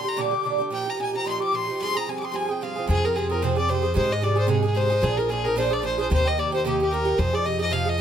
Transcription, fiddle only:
0.08 0.22 A#5 medium
0.21 0.61 D6 medium
0.74 0.91 G5 loud
0.90 1.00 A#5 medium
1.02 1.15 G#5 medium
1.17 1.27 A#5 medium
1.29 1.42 C6 medium
1.43 1.56 D6 medium
1.55 1.81 C6 medium
1.82 1.98 C6 loud
1.97 2.11 A#5 medium
2.09 2.19 G#5 medium
2.19 2.26 D6 medium
2.25 2.37 C6 medium
2.36 2.52 G#5 medium
2.51 2.64 G5 medium
2.63 2.88 F5 medium
2.89 3.06 G#4 loud
3.05 3.17 A#4 medium
3.16 3.30 G#4 medium
3.31 3.44 A#4 medium
3.43 3.56 C5 medium
3.57 3.71 D5 medium
3.70 3.96 C5 medium
3.97 4.14 C5 medium
4.12 4.25 D#5 medium
4.24 4.38 D5 medium
4.39 4.50 C5 medium
4.51 4.64 G#4 medium
4.65 4.78 G#4 medium
4.77 5.05 C5 loud
5.03 5.18 G#4 loud
5.17 5.31 A#4 medium
5.30 5.46 G#4 medium
5.45 5.57 A#4 loud
5.58 5.75 C5 medium
5.73 5.85 D5 loud
5.85 5.99 C5 medium
6.01 6.11 C5 medium
6.13 6.29 C5 loud
6.28 6.41 D#5 medium
6.39 6.53 D5 medium
6.54 6.65 C5 loud
6.67 6.80 G4 medium
6.82 6.94 G4 medium
6.92 7.20 A#4 medium
7.19 7.36 C5 loud
7.35 7.47 D5 medium
7.46 7.60 D#5 medium
7.61 7.74 D#5 loud
7.73 7.90 F5 medium
7.89 8.00 D#5 loud

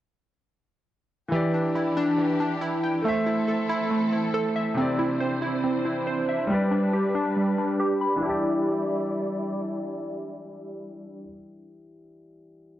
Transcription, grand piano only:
1.28 2.99 E3 medium
1.28 3.01 E4 medium
1.33 3.02 G4 medium
1.33 3.03 D5 medium
3.02 4.72 A3 medium
3.02 4.74 A4 medium
3.06 4.75 C5 medium
3.06 4.76 E5 medium
4.74 6.45 C3 medium
4.74 6.46 C4 medium
4.79 6.47 E4 medium
4.79 6.49 D5 medium
6.47 8.18 G3 medium
6.47 8.19 G4 medium
6.52 8.20 B4 medium
6.52 8.21 D5 medium
8.16 11.20 E3 medium
8.20 11.25 E4 medium
8.25 11.29 G4 medium
8.29 11.34 D5 medium

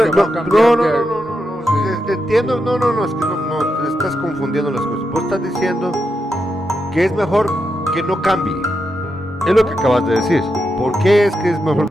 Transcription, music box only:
0.00 0.15 C#6 medium
0.13 0.53 F6 medium
0.51 1.69 C#6 medium
1.67 3.17 C6 medium
2.82 3.18 C#6 medium
3.22 3.39 D#6 medium
3.60 3.97 D#6 medium
4.00 4.80 F6 medium
4.77 5.18 C#6 medium
5.16 5.52 A#5 medium
5.55 5.92 G#5 medium
5.94 6.29 G#5 medium
6.32 6.69 A#5 medium
6.70 7.50 A#5 medium
7.48 7.88 C#6 medium
7.87 8.24 D#6 medium
8.25 8.65 D#6 medium
8.64 9.37 F6 medium
9.41 9.80 C#6 medium
9.78 9.95 A5 medium
10.16 10.52 G#5 medium
10.55 10.72 G#5 medium
10.94 11.34 A#5 medium
11.33 11.88 G#5 medium

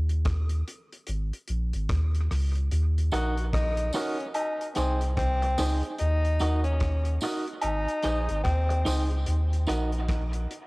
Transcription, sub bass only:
0.00 0.63 D#2 medium
1.08 1.32 G#1 loud
1.49 1.73 A#1 medium
1.74 1.89 G#1 medium
1.90 2.29 D#2 medium
2.31 2.70 C#2 medium
2.72 3.11 D#2 loud
3.13 3.91 A#1 medium
4.77 5.16 C2 medium
5.17 5.56 C2 medium
5.59 5.82 C#2 medium
6.01 6.39 D#2 loud
6.41 7.19 D#2 medium
7.64 7.87 G#1 loud
8.04 8.28 A#1 medium
8.30 8.45 G#1 medium
8.45 8.84 D#2 loud
8.87 9.25 C#2 medium
9.28 9.66 D#2 loud
9.69 10.47 A#1 medium

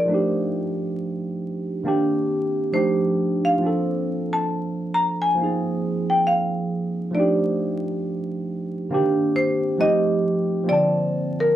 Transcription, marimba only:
0.00 2.70 D5 medium
2.74 3.47 C5 medium
3.45 4.35 F5 medium
4.33 4.95 A5 medium
4.94 5.19 A#5 medium
5.22 6.12 G#5 medium
6.10 6.27 G5 medium
6.27 7.17 F5 medium
7.15 8.43 D5 medium
9.36 9.81 C5 medium
9.81 10.64 D#5 medium
10.69 11.42 D5 loud
11.40 11.56 A#4 medium

